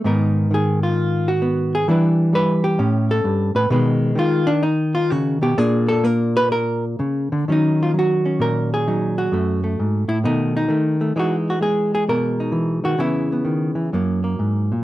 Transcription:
0.04 G#2 D#3 B3 D#4 A#4
0.51 D#3 G#4
0.83 F4
1.28 F#4
1.42 B3
1.75 G#4
1.88 E3 G3 D4 E4 B4
2.33 G3 B4
2.64 G4
2.79 A2 C#4
3.11 A4
3.24 G2
3.55 A2 B4
3.70 B2 D#3 G#3 B4
4.15 D#3 F4
4.47 D4
4.63 D#4
4.95 F4
5.10 C#3 F#4
5.42 B2 G4
5.58 A#2 A#3 D4 G#4
5.88 A4
6.04 A#3 A#4
6.37 B4
6.52 A#4
7.00 C#3
7.32 D3
7.48 D#3 F#3 C#4 D#4
7.83 F4
7.94 F#3
7.99 F#4
8.26 C#4
8.39 A#2 A#4
8.74 G#4
8.88 F#3 D#4
9.18 F#4
9.32 F#2 A3
9.64 A3
9.79 G#2
10.08 A2 E4
10.24 B2 D#3 A3 D#4
10.57 D#4
10.68 D#3 A3
11.01 A3
11.16 E3 G#3 D#4 F#4
11.50 F#4
11.61 G#3 G#4
11.95 G#4
12.09 B2 A#4
12.40 D#4
12.52 E3
12.84 D#3 F#4
12.99 C#3 E3 B3 E4
13.32 B3
13.45 D#3
13.75 E3
13.93 F#2 F#3 A#3
14.24 A#3
14.39 G#2
14.72 A#2

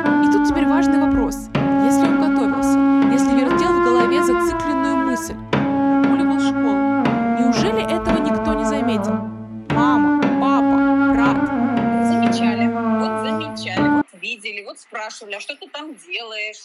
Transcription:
Already playing: A2
0.04 D4, frame drum
0.53 C#4
1.53 C#4, frame drum
2.05 frame drum
2.52 C#4
3.02 frame drum
3.47 F4, frame drum
4.00 frame drum
4.49 E4
5.51 C#4, frame drum
6.04 frame drum
6.53 C#4
7.02 A#3, frame drum
7.54 A3, frame drum
8.09 frame drum
8.79 A#3
8.88 A3
8.97 G3
9.07 A3
9.68 A2 D4, frame drum
10.19 C#4, frame drum
11.26 frame drum
11.39 D4
11.47 C#4
11.56 A#3
11.65 C#4
11.73 A#3
11.77 frame drum
12.26 frame drum
12.75 A3
13.76 D4, frame drum

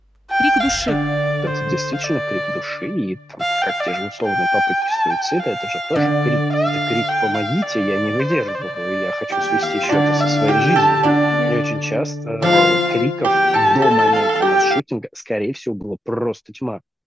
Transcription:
0.31 G5
0.60 F5
0.81 F5
0.88 D3 D5
1.47 C5
1.95 F5
2.03 D5
3.41 F5
3.62 G5
3.69 F5
3.80 D5
3.88 F5
4.24 G5
4.82 A5
5.11 G5
5.32 G5
5.40 F5
5.96 D3 D5
6.53 F5
7.08 G5
7.35 F5
7.62 D5
8.20 C5
8.48 D5
8.55 C5
8.61 D5
8.77 D5
9.32 G4 G5
9.63 F5
9.83 F4
9.89 D3 D4 D5
10.20 F5
10.48 G4 G5
10.76 A4 A5
11.03 D3 D4 D5
12.42 F3 F4 F5
13.25 G4 G5
13.54 A4 A5
13.82 A4 A5
13.91 A4
13.99 A4
14.07 A4
14.13 A4 F5
14.23 A4
14.29 A4
14.36 A4
14.41 G4 G5
14.71 F5

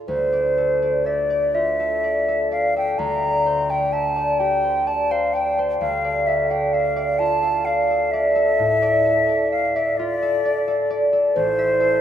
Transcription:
Already playing: A2 E4 F4 A4
0.08 D2 C5
0.33 D5
0.58 A4
0.82 D5
1.05 D5 E5
1.30 D5
1.55 F4 E5
1.80 A4
2.04 D5
2.28 A4
2.52 D5 F5
2.76 A4 G5
2.99 D2 A#5
3.22 D5
3.46 C5
3.69 D5 G5
3.92 E5 A5
4.16 D5
4.39 G4 G5
4.64 C5
4.87 D5 A5
5.11 C5 F5
5.34 D5 G5
5.58 C5
5.80 D2 F5
6.04 D5
6.27 A4 E5
6.51 D5 G5
6.73 E5 F5
6.96 D5
7.19 F4 A5
7.43 A4
7.65 D5 F5
7.90 A4
8.11 D5 E5
8.35 A4
8.59 A2
8.82 D5
9.05 A4
9.29 D5
9.52 E5 F5
9.76 D5 E5
9.97 F4 D5
10.23 A4
10.45 D5
10.68 A4
10.90 D5
11.13 A4
11.34 A1 C5
11.59 E5
11.80 A4

